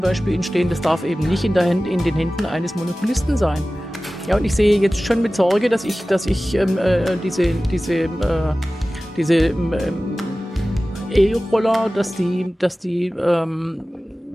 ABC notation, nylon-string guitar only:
X:1
M:4/4
L:1/16
Q:1/4=77
K:Amix
V:1 name="Nylon-string guitar" clef=bass
z16 | D, C F, E F, C F, C D, C F, E F, C F, C | B,, A, F, ^D F, A, F, A, B,, A, F, D F, A, F, A, | B,, A, G, D G, A, G, A, B,, A, G, D G, A, G, A, |]